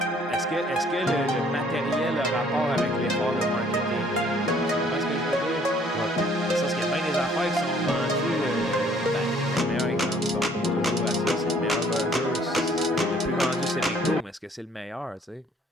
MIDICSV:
0, 0, Header, 1, 6, 480
1, 0, Start_track
1, 0, Key_signature, -4, "major"
1, 0, Tempo, 425532
1, 1211, Time_signature, 4, 2, 24, 8
1, 16023, End_track
2, 0, Start_track
2, 0, Title_t, "Synth pluck"
2, 0, Program_c, 0, 84
2, 12, Note_on_c, 0, 79, 91
2, 301, Note_off_c, 0, 79, 0
2, 376, Note_on_c, 0, 79, 91
2, 756, Note_off_c, 0, 79, 0
2, 857, Note_on_c, 0, 80, 90
2, 1142, Note_off_c, 0, 80, 0
2, 1209, Note_on_c, 0, 77, 84
2, 1404, Note_off_c, 0, 77, 0
2, 1449, Note_on_c, 0, 79, 87
2, 1740, Note_off_c, 0, 79, 0
2, 2169, Note_on_c, 0, 75, 82
2, 2460, Note_off_c, 0, 75, 0
2, 2535, Note_on_c, 0, 72, 88
2, 3038, Note_off_c, 0, 72, 0
2, 3134, Note_on_c, 0, 75, 90
2, 3422, Note_off_c, 0, 75, 0
2, 3495, Note_on_c, 0, 72, 91
2, 3781, Note_off_c, 0, 72, 0
2, 3849, Note_on_c, 0, 75, 90
2, 4140, Note_off_c, 0, 75, 0
2, 4215, Note_on_c, 0, 75, 90
2, 4595, Note_off_c, 0, 75, 0
2, 4696, Note_on_c, 0, 77, 92
2, 4982, Note_off_c, 0, 77, 0
2, 5052, Note_on_c, 0, 73, 83
2, 5245, Note_off_c, 0, 73, 0
2, 5293, Note_on_c, 0, 75, 87
2, 5581, Note_off_c, 0, 75, 0
2, 6011, Note_on_c, 0, 73, 86
2, 6301, Note_off_c, 0, 73, 0
2, 6373, Note_on_c, 0, 73, 92
2, 6878, Note_off_c, 0, 73, 0
2, 6969, Note_on_c, 0, 75, 93
2, 7260, Note_off_c, 0, 75, 0
2, 7333, Note_on_c, 0, 72, 94
2, 7620, Note_off_c, 0, 72, 0
2, 7692, Note_on_c, 0, 75, 94
2, 7981, Note_off_c, 0, 75, 0
2, 8055, Note_on_c, 0, 75, 94
2, 8435, Note_off_c, 0, 75, 0
2, 8534, Note_on_c, 0, 77, 87
2, 8821, Note_off_c, 0, 77, 0
2, 8892, Note_on_c, 0, 73, 83
2, 9085, Note_off_c, 0, 73, 0
2, 9132, Note_on_c, 0, 75, 94
2, 9421, Note_off_c, 0, 75, 0
2, 9851, Note_on_c, 0, 72, 89
2, 10140, Note_off_c, 0, 72, 0
2, 10217, Note_on_c, 0, 70, 92
2, 10719, Note_off_c, 0, 70, 0
2, 16023, End_track
3, 0, Start_track
3, 0, Title_t, "Supersaw synth"
3, 0, Program_c, 1, 81
3, 0, Note_on_c, 1, 65, 76
3, 0, Note_on_c, 1, 72, 69
3, 0, Note_on_c, 1, 75, 67
3, 0, Note_on_c, 1, 79, 71
3, 0, Note_on_c, 1, 80, 83
3, 1183, Note_off_c, 1, 65, 0
3, 1183, Note_off_c, 1, 75, 0
3, 1183, Note_off_c, 1, 79, 0
3, 1183, Note_off_c, 1, 80, 0
3, 1184, Note_off_c, 1, 72, 0
3, 1212, Note_on_c, 1, 58, 77
3, 1212, Note_on_c, 1, 72, 66
3, 1213, Note_on_c, 1, 68, 69
3, 1213, Note_on_c, 1, 73, 67
3, 1213, Note_on_c, 1, 82, 85
3, 3104, Note_off_c, 1, 58, 0
3, 3104, Note_off_c, 1, 68, 0
3, 3104, Note_off_c, 1, 72, 0
3, 3104, Note_off_c, 1, 73, 0
3, 3104, Note_off_c, 1, 82, 0
3, 3132, Note_on_c, 1, 56, 75
3, 3132, Note_on_c, 1, 70, 68
3, 3132, Note_on_c, 1, 72, 69
3, 3132, Note_on_c, 1, 80, 84
3, 3133, Note_on_c, 1, 65, 70
3, 5024, Note_off_c, 1, 56, 0
3, 5024, Note_off_c, 1, 65, 0
3, 5024, Note_off_c, 1, 70, 0
3, 5024, Note_off_c, 1, 72, 0
3, 5024, Note_off_c, 1, 80, 0
3, 5051, Note_on_c, 1, 64, 74
3, 5051, Note_on_c, 1, 71, 69
3, 5051, Note_on_c, 1, 75, 68
3, 5051, Note_on_c, 1, 78, 70
3, 5051, Note_on_c, 1, 80, 84
3, 6944, Note_off_c, 1, 64, 0
3, 6944, Note_off_c, 1, 71, 0
3, 6944, Note_off_c, 1, 75, 0
3, 6944, Note_off_c, 1, 78, 0
3, 6944, Note_off_c, 1, 80, 0
3, 6972, Note_on_c, 1, 72, 67
3, 6972, Note_on_c, 1, 75, 70
3, 6973, Note_on_c, 1, 65, 77
3, 6973, Note_on_c, 1, 79, 69
3, 6973, Note_on_c, 1, 80, 83
3, 8864, Note_off_c, 1, 65, 0
3, 8864, Note_off_c, 1, 72, 0
3, 8864, Note_off_c, 1, 75, 0
3, 8864, Note_off_c, 1, 79, 0
3, 8864, Note_off_c, 1, 80, 0
3, 8893, Note_on_c, 1, 58, 77
3, 8893, Note_on_c, 1, 68, 70
3, 8893, Note_on_c, 1, 72, 69
3, 8893, Note_on_c, 1, 73, 69
3, 8893, Note_on_c, 1, 82, 84
3, 10784, Note_off_c, 1, 58, 0
3, 10784, Note_off_c, 1, 72, 0
3, 10784, Note_off_c, 1, 73, 0
3, 10785, Note_off_c, 1, 68, 0
3, 10785, Note_off_c, 1, 82, 0
3, 10812, Note_on_c, 1, 56, 79
3, 10812, Note_on_c, 1, 68, 74
3, 10812, Note_on_c, 1, 72, 76
3, 10812, Note_on_c, 1, 82, 92
3, 11146, Note_off_c, 1, 56, 0
3, 11146, Note_off_c, 1, 68, 0
3, 11146, Note_off_c, 1, 72, 0
3, 11146, Note_off_c, 1, 82, 0
3, 11175, Note_on_c, 1, 56, 75
3, 11175, Note_on_c, 1, 72, 68
3, 11175, Note_on_c, 1, 77, 70
3, 11175, Note_on_c, 1, 84, 81
3, 11176, Note_on_c, 1, 68, 66
3, 11503, Note_off_c, 1, 56, 0
3, 11503, Note_off_c, 1, 72, 0
3, 11503, Note_off_c, 1, 77, 0
3, 11503, Note_off_c, 1, 84, 0
3, 11504, Note_off_c, 1, 68, 0
3, 11531, Note_on_c, 1, 56, 72
3, 11531, Note_on_c, 1, 68, 65
3, 11531, Note_on_c, 1, 72, 65
3, 11531, Note_on_c, 1, 77, 66
3, 11531, Note_on_c, 1, 82, 75
3, 11771, Note_off_c, 1, 56, 0
3, 11771, Note_off_c, 1, 72, 0
3, 11771, Note_off_c, 1, 77, 0
3, 11771, Note_off_c, 1, 82, 0
3, 11772, Note_off_c, 1, 68, 0
3, 11896, Note_on_c, 1, 56, 82
3, 11896, Note_on_c, 1, 68, 72
3, 11896, Note_on_c, 1, 72, 75
3, 11897, Note_on_c, 1, 77, 74
3, 11897, Note_on_c, 1, 84, 90
3, 12106, Note_off_c, 1, 56, 0
3, 12106, Note_off_c, 1, 68, 0
3, 12106, Note_off_c, 1, 72, 0
3, 12106, Note_off_c, 1, 77, 0
3, 12107, Note_off_c, 1, 84, 0
3, 12137, Note_on_c, 1, 80, 101
3, 12138, Note_on_c, 1, 56, 88
3, 12138, Note_on_c, 1, 68, 85
3, 12138, Note_on_c, 1, 72, 83
3, 12138, Note_on_c, 1, 77, 81
3, 12465, Note_off_c, 1, 56, 0
3, 12465, Note_off_c, 1, 68, 0
3, 12465, Note_off_c, 1, 72, 0
3, 12465, Note_off_c, 1, 77, 0
3, 12465, Note_off_c, 1, 80, 0
3, 12491, Note_on_c, 1, 56, 93
3, 12492, Note_on_c, 1, 68, 88
3, 12492, Note_on_c, 1, 72, 88
3, 12492, Note_on_c, 1, 77, 88
3, 12492, Note_on_c, 1, 82, 105
3, 12704, Note_off_c, 1, 56, 0
3, 12704, Note_off_c, 1, 68, 0
3, 12704, Note_off_c, 1, 72, 0
3, 12704, Note_off_c, 1, 77, 0
3, 12704, Note_off_c, 1, 82, 0
3, 12731, Note_on_c, 1, 64, 80
3, 12731, Note_on_c, 1, 71, 76
3, 12731, Note_on_c, 1, 75, 77
3, 12731, Note_on_c, 1, 78, 75
3, 12731, Note_on_c, 1, 80, 94
3, 13066, Note_off_c, 1, 64, 0
3, 13066, Note_off_c, 1, 71, 0
3, 13066, Note_off_c, 1, 75, 0
3, 13066, Note_off_c, 1, 78, 0
3, 13066, Note_off_c, 1, 80, 0
3, 13096, Note_on_c, 1, 71, 68
3, 13096, Note_on_c, 1, 78, 68
3, 13096, Note_on_c, 1, 83, 84
3, 13097, Note_on_c, 1, 64, 72
3, 13097, Note_on_c, 1, 75, 66
3, 13424, Note_off_c, 1, 64, 0
3, 13424, Note_off_c, 1, 71, 0
3, 13424, Note_off_c, 1, 75, 0
3, 13424, Note_off_c, 1, 78, 0
3, 13424, Note_off_c, 1, 83, 0
3, 13452, Note_on_c, 1, 64, 70
3, 13452, Note_on_c, 1, 71, 67
3, 13452, Note_on_c, 1, 75, 65
3, 13452, Note_on_c, 1, 78, 67
3, 13452, Note_on_c, 1, 80, 79
3, 13692, Note_off_c, 1, 64, 0
3, 13692, Note_off_c, 1, 71, 0
3, 13692, Note_off_c, 1, 75, 0
3, 13692, Note_off_c, 1, 78, 0
3, 13692, Note_off_c, 1, 80, 0
3, 13816, Note_on_c, 1, 78, 75
3, 13817, Note_on_c, 1, 64, 82
3, 13817, Note_on_c, 1, 71, 72
3, 13817, Note_on_c, 1, 75, 72
3, 13817, Note_on_c, 1, 83, 93
3, 14026, Note_off_c, 1, 78, 0
3, 14027, Note_off_c, 1, 64, 0
3, 14027, Note_off_c, 1, 71, 0
3, 14027, Note_off_c, 1, 75, 0
3, 14027, Note_off_c, 1, 83, 0
3, 14055, Note_on_c, 1, 64, 90
3, 14055, Note_on_c, 1, 71, 84
3, 14055, Note_on_c, 1, 75, 83
3, 14055, Note_on_c, 1, 78, 81
3, 14055, Note_on_c, 1, 80, 99
3, 14383, Note_off_c, 1, 71, 0
3, 14383, Note_off_c, 1, 75, 0
3, 14383, Note_off_c, 1, 78, 0
3, 14383, Note_off_c, 1, 80, 0
3, 14384, Note_off_c, 1, 64, 0
3, 14410, Note_on_c, 1, 71, 91
3, 14410, Note_on_c, 1, 75, 88
3, 14410, Note_on_c, 1, 80, 106
3, 14411, Note_on_c, 1, 64, 92
3, 14411, Note_on_c, 1, 78, 90
3, 14623, Note_off_c, 1, 71, 0
3, 14623, Note_off_c, 1, 75, 0
3, 14623, Note_off_c, 1, 78, 0
3, 14623, Note_off_c, 1, 80, 0
3, 14624, Note_off_c, 1, 64, 0
3, 14653, Note_on_c, 1, 65, 82
3, 14653, Note_on_c, 1, 72, 78
3, 14653, Note_on_c, 1, 75, 79
3, 14653, Note_on_c, 1, 80, 94
3, 14654, Note_on_c, 1, 79, 80
3, 14987, Note_off_c, 1, 65, 0
3, 14987, Note_off_c, 1, 72, 0
3, 14987, Note_off_c, 1, 75, 0
3, 14987, Note_off_c, 1, 79, 0
3, 14987, Note_off_c, 1, 80, 0
3, 15017, Note_on_c, 1, 65, 74
3, 15017, Note_on_c, 1, 72, 70
3, 15017, Note_on_c, 1, 75, 68
3, 15017, Note_on_c, 1, 79, 68
3, 15017, Note_on_c, 1, 80, 84
3, 15345, Note_off_c, 1, 65, 0
3, 15345, Note_off_c, 1, 72, 0
3, 15345, Note_off_c, 1, 75, 0
3, 15345, Note_off_c, 1, 79, 0
3, 15345, Note_off_c, 1, 80, 0
3, 15372, Note_on_c, 1, 65, 73
3, 15372, Note_on_c, 1, 72, 68
3, 15372, Note_on_c, 1, 75, 65
3, 15372, Note_on_c, 1, 79, 67
3, 15372, Note_on_c, 1, 80, 81
3, 15612, Note_off_c, 1, 65, 0
3, 15612, Note_off_c, 1, 72, 0
3, 15612, Note_off_c, 1, 75, 0
3, 15612, Note_off_c, 1, 79, 0
3, 15612, Note_off_c, 1, 80, 0
3, 15736, Note_on_c, 1, 65, 80
3, 15736, Note_on_c, 1, 80, 89
3, 15737, Note_on_c, 1, 72, 72
3, 15737, Note_on_c, 1, 75, 72
3, 15737, Note_on_c, 1, 79, 77
3, 15946, Note_off_c, 1, 65, 0
3, 15946, Note_off_c, 1, 80, 0
3, 15947, Note_off_c, 1, 72, 0
3, 15947, Note_off_c, 1, 75, 0
3, 15947, Note_off_c, 1, 79, 0
3, 15975, Note_on_c, 1, 79, 83
3, 15976, Note_on_c, 1, 65, 89
3, 15976, Note_on_c, 1, 72, 83
3, 15976, Note_on_c, 1, 75, 82
3, 15976, Note_on_c, 1, 80, 102
3, 16023, Note_off_c, 1, 65, 0
3, 16023, Note_off_c, 1, 72, 0
3, 16023, Note_off_c, 1, 75, 0
3, 16023, Note_off_c, 1, 79, 0
3, 16023, Note_off_c, 1, 80, 0
3, 16023, End_track
4, 0, Start_track
4, 0, Title_t, "Grand piano"
4, 0, Program_c, 2, 0
4, 0, Control_c, 2, 64, 127
4, 0, Note_on_c, 2, 53, 72
4, 0, Note_on_c, 2, 56, 62
4, 0, Note_on_c, 2, 63, 62
4, 1172, Note_off_c, 2, 53, 0
4, 1180, Note_off_c, 2, 56, 0
4, 1187, Note_off_c, 2, 63, 0
4, 1190, Note_on_c, 2, 49, 69
4, 1205, Note_on_c, 2, 58, 62
4, 1225, Control_c, 2, 64, 0
4, 1235, Note_on_c, 2, 68, 77
4, 1424, Control_c, 2, 64, 127
4, 3093, Note_off_c, 2, 49, 0
4, 3101, Note_off_c, 2, 58, 0
4, 3110, Note_on_c, 2, 53, 69
4, 3116, Note_off_c, 2, 68, 0
4, 3125, Note_on_c, 2, 58, 64
4, 3140, Note_on_c, 2, 60, 64
4, 3147, Control_c, 2, 64, 0
4, 3155, Note_on_c, 2, 68, 78
4, 3340, Control_c, 2, 64, 127
4, 5013, Note_off_c, 2, 53, 0
4, 5020, Note_off_c, 2, 58, 0
4, 5028, Note_off_c, 2, 60, 0
4, 5028, Note_on_c, 2, 52, 69
4, 5036, Note_off_c, 2, 68, 0
4, 5044, Note_on_c, 2, 59, 65
4, 5059, Note_on_c, 2, 75, 62
4, 5065, Control_c, 2, 64, 0
4, 5074, Note_on_c, 2, 68, 80
4, 5235, Control_c, 2, 64, 127
4, 6932, Note_off_c, 2, 52, 0
4, 6940, Note_off_c, 2, 59, 0
4, 6948, Note_off_c, 2, 75, 0
4, 6949, Note_on_c, 2, 53, 70
4, 6955, Note_off_c, 2, 68, 0
4, 6965, Note_on_c, 2, 56, 67
4, 6980, Note_on_c, 2, 63, 65
4, 6988, Control_c, 2, 64, 0
4, 7200, Control_c, 2, 64, 127
4, 8853, Note_off_c, 2, 53, 0
4, 8860, Note_off_c, 2, 56, 0
4, 8868, Note_off_c, 2, 63, 0
4, 8869, Note_on_c, 2, 49, 70
4, 8885, Note_on_c, 2, 58, 65
4, 8908, Control_c, 2, 64, 0
4, 8916, Note_on_c, 2, 68, 77
4, 9091, Control_c, 2, 64, 127
4, 10773, Note_off_c, 2, 49, 0
4, 10781, Note_off_c, 2, 58, 0
4, 10786, Note_on_c, 2, 53, 88
4, 10796, Note_off_c, 2, 68, 0
4, 10801, Note_on_c, 2, 58, 84
4, 10817, Note_on_c, 2, 60, 83
4, 10828, Control_c, 2, 64, 0
4, 10833, Note_on_c, 2, 68, 100
4, 11025, Control_c, 2, 64, 127
4, 11971, Note_off_c, 2, 53, 0
4, 11979, Note_off_c, 2, 58, 0
4, 11987, Note_off_c, 2, 60, 0
4, 11988, Note_on_c, 2, 53, 80
4, 11994, Note_off_c, 2, 68, 0
4, 12005, Note_on_c, 2, 58, 72
4, 12019, Note_on_c, 2, 60, 75
4, 12034, Note_on_c, 2, 68, 90
4, 12692, Note_off_c, 2, 53, 0
4, 12700, Note_off_c, 2, 58, 0
4, 12706, Note_on_c, 2, 52, 88
4, 12707, Note_off_c, 2, 60, 0
4, 12715, Note_off_c, 2, 68, 0
4, 12722, Note_on_c, 2, 59, 82
4, 12736, Note_on_c, 2, 63, 86
4, 12747, Control_c, 2, 64, 0
4, 12751, Note_on_c, 2, 68, 98
4, 12933, Control_c, 2, 64, 127
4, 14131, Note_off_c, 2, 52, 0
4, 14139, Note_off_c, 2, 59, 0
4, 14146, Note_off_c, 2, 63, 0
4, 14154, Note_off_c, 2, 68, 0
4, 14159, Note_on_c, 2, 52, 85
4, 14167, Note_on_c, 2, 59, 79
4, 14174, Note_on_c, 2, 63, 80
4, 14181, Note_on_c, 2, 68, 92
4, 14618, Note_off_c, 2, 52, 0
4, 14622, Note_off_c, 2, 59, 0
4, 14625, Note_off_c, 2, 63, 0
4, 14628, Note_on_c, 2, 53, 96
4, 14629, Note_off_c, 2, 68, 0
4, 14644, Note_on_c, 2, 56, 89
4, 14658, Note_on_c, 2, 63, 90
4, 14665, Control_c, 2, 64, 0
4, 14674, Note_on_c, 2, 67, 102
4, 14847, Control_c, 2, 64, 127
4, 15811, Note_off_c, 2, 53, 0
4, 15820, Note_off_c, 2, 56, 0
4, 15827, Note_off_c, 2, 63, 0
4, 15828, Note_on_c, 2, 53, 87
4, 15835, Note_off_c, 2, 67, 0
4, 15843, Note_on_c, 2, 56, 77
4, 15858, Note_on_c, 2, 63, 78
4, 15874, Note_on_c, 2, 67, 94
4, 16023, Note_off_c, 2, 53, 0
4, 16023, Note_off_c, 2, 56, 0
4, 16023, Note_off_c, 2, 63, 0
4, 16023, Note_off_c, 2, 67, 0
4, 16023, End_track
5, 0, Start_track
5, 0, Title_t, "Ambient pad"
5, 0, Program_c, 3, 92
5, 0, Note_on_c, 3, 53, 76
5, 0, Note_on_c, 3, 56, 69
5, 0, Note_on_c, 3, 75, 70
5, 1173, Note_off_c, 3, 75, 0
5, 1194, Note_off_c, 3, 53, 0
5, 1194, Note_off_c, 3, 56, 0
5, 1208, Note_on_c, 3, 49, 77
5, 1208, Note_on_c, 3, 58, 72
5, 1208, Note_on_c, 3, 68, 85
5, 3110, Note_off_c, 3, 49, 0
5, 3111, Note_off_c, 3, 58, 0
5, 3132, Note_on_c, 3, 53, 76
5, 3132, Note_on_c, 3, 58, 73
5, 5032, Note_off_c, 3, 53, 0
5, 5033, Note_off_c, 3, 58, 0
5, 5050, Note_on_c, 3, 52, 78
5, 5050, Note_on_c, 3, 75, 71
5, 6925, Note_off_c, 3, 68, 0
5, 6952, Note_off_c, 3, 52, 0
5, 6952, Note_off_c, 3, 75, 0
5, 6968, Note_on_c, 3, 56, 71
5, 6968, Note_on_c, 3, 63, 72
5, 6969, Note_on_c, 3, 53, 80
5, 8871, Note_off_c, 3, 53, 0
5, 8871, Note_off_c, 3, 56, 0
5, 8871, Note_off_c, 3, 63, 0
5, 8891, Note_on_c, 3, 58, 69
5, 8892, Note_on_c, 3, 49, 74
5, 8893, Note_on_c, 3, 68, 88
5, 10792, Note_off_c, 3, 49, 0
5, 10792, Note_off_c, 3, 58, 0
5, 10793, Note_off_c, 3, 68, 0
5, 10808, Note_on_c, 3, 60, 72
5, 10808, Note_on_c, 3, 68, 85
5, 10809, Note_on_c, 3, 58, 69
5, 10810, Note_on_c, 3, 53, 77
5, 12711, Note_off_c, 3, 58, 0
5, 12711, Note_off_c, 3, 60, 0
5, 12712, Note_off_c, 3, 53, 0
5, 12728, Note_on_c, 3, 52, 80
5, 12729, Note_on_c, 3, 63, 71
5, 14612, Note_off_c, 3, 68, 0
5, 14631, Note_off_c, 3, 52, 0
5, 14649, Note_on_c, 3, 53, 77
5, 14650, Note_on_c, 3, 56, 73
5, 14650, Note_on_c, 3, 67, 89
5, 16023, Note_off_c, 3, 53, 0
5, 16023, Note_off_c, 3, 56, 0
5, 16023, Note_off_c, 3, 63, 0
5, 16023, Note_off_c, 3, 67, 0
5, 16023, End_track
6, 0, Start_track
6, 0, Title_t, "Drums"
6, 10808, Note_on_c, 9, 39, 45
6, 10808, Note_on_c, 9, 42, 78
6, 10921, Note_off_c, 9, 39, 0
6, 10921, Note_off_c, 9, 42, 0
6, 11049, Note_on_c, 9, 42, 68
6, 11162, Note_off_c, 9, 42, 0
6, 11289, Note_on_c, 9, 39, 46
6, 11289, Note_on_c, 9, 42, 80
6, 11402, Note_off_c, 9, 39, 0
6, 11402, Note_off_c, 9, 42, 0
6, 11414, Note_on_c, 9, 42, 64
6, 11526, Note_off_c, 9, 42, 0
6, 11529, Note_on_c, 9, 42, 48
6, 11571, Note_off_c, 9, 42, 0
6, 11571, Note_on_c, 9, 42, 65
6, 11610, Note_off_c, 9, 42, 0
6, 11610, Note_on_c, 9, 42, 80
6, 11723, Note_off_c, 9, 42, 0
6, 11769, Note_on_c, 9, 39, 47
6, 11769, Note_on_c, 9, 42, 76
6, 11881, Note_off_c, 9, 39, 0
6, 11881, Note_off_c, 9, 42, 0
6, 12008, Note_on_c, 9, 42, 65
6, 12121, Note_off_c, 9, 42, 0
6, 12248, Note_on_c, 9, 39, 49
6, 12248, Note_on_c, 9, 42, 80
6, 12361, Note_off_c, 9, 39, 0
6, 12361, Note_off_c, 9, 42, 0
6, 12373, Note_on_c, 9, 42, 61
6, 12485, Note_off_c, 9, 42, 0
6, 12489, Note_on_c, 9, 42, 49
6, 12530, Note_off_c, 9, 42, 0
6, 12530, Note_on_c, 9, 42, 64
6, 12569, Note_off_c, 9, 42, 0
6, 12569, Note_on_c, 9, 42, 77
6, 12682, Note_off_c, 9, 42, 0
6, 12730, Note_on_c, 9, 39, 47
6, 12730, Note_on_c, 9, 42, 74
6, 12843, Note_off_c, 9, 39, 0
6, 12843, Note_off_c, 9, 42, 0
6, 12971, Note_on_c, 9, 42, 64
6, 13084, Note_off_c, 9, 42, 0
6, 13211, Note_on_c, 9, 39, 51
6, 13211, Note_on_c, 9, 42, 75
6, 13324, Note_off_c, 9, 39, 0
6, 13324, Note_off_c, 9, 42, 0
6, 13335, Note_on_c, 9, 42, 63
6, 13448, Note_off_c, 9, 42, 0
6, 13451, Note_on_c, 9, 42, 47
6, 13492, Note_off_c, 9, 42, 0
6, 13492, Note_on_c, 9, 42, 63
6, 13530, Note_off_c, 9, 42, 0
6, 13530, Note_on_c, 9, 42, 76
6, 13643, Note_off_c, 9, 42, 0
6, 13692, Note_on_c, 9, 39, 55
6, 13692, Note_on_c, 9, 42, 77
6, 13805, Note_off_c, 9, 39, 0
6, 13805, Note_off_c, 9, 42, 0
6, 13932, Note_on_c, 9, 42, 64
6, 14044, Note_off_c, 9, 42, 0
6, 14171, Note_on_c, 9, 39, 56
6, 14171, Note_on_c, 9, 42, 80
6, 14284, Note_off_c, 9, 39, 0
6, 14284, Note_off_c, 9, 42, 0
6, 14297, Note_on_c, 9, 42, 60
6, 14410, Note_off_c, 9, 42, 0
6, 14413, Note_on_c, 9, 42, 47
6, 14454, Note_off_c, 9, 42, 0
6, 14454, Note_on_c, 9, 42, 62
6, 14492, Note_off_c, 9, 42, 0
6, 14492, Note_on_c, 9, 42, 74
6, 14604, Note_off_c, 9, 42, 0
6, 14652, Note_on_c, 9, 39, 57
6, 14652, Note_on_c, 9, 42, 74
6, 14765, Note_off_c, 9, 39, 0
6, 14765, Note_off_c, 9, 42, 0
6, 14893, Note_on_c, 9, 42, 62
6, 15006, Note_off_c, 9, 42, 0
6, 15133, Note_on_c, 9, 39, 61
6, 15133, Note_on_c, 9, 42, 74
6, 15246, Note_off_c, 9, 39, 0
6, 15246, Note_off_c, 9, 42, 0
6, 15256, Note_on_c, 9, 42, 58
6, 15368, Note_off_c, 9, 42, 0
6, 15372, Note_on_c, 9, 42, 47
6, 15413, Note_off_c, 9, 42, 0
6, 15413, Note_on_c, 9, 42, 60
6, 15451, Note_off_c, 9, 42, 0
6, 15451, Note_on_c, 9, 42, 75
6, 15563, Note_off_c, 9, 42, 0
6, 15610, Note_on_c, 9, 39, 58
6, 15610, Note_on_c, 9, 42, 72
6, 15723, Note_off_c, 9, 39, 0
6, 15723, Note_off_c, 9, 42, 0
6, 15851, Note_on_c, 9, 42, 63
6, 15964, Note_off_c, 9, 42, 0
6, 16023, End_track
0, 0, End_of_file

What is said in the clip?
Est-ce que, est que le, le matériel a rapport avec l'effort de marketing? Tu comprends ce que je veux dire? Ouais. Dans le sens qu'il y a bien des affaires qui sont vendues. euh, ben, le meilleur exemple qu'on revient toujours à ça, c'est le meilleur burger. Le plus vendu, c'est McDo, mais est-ce que c'est le meilleur, tu sais?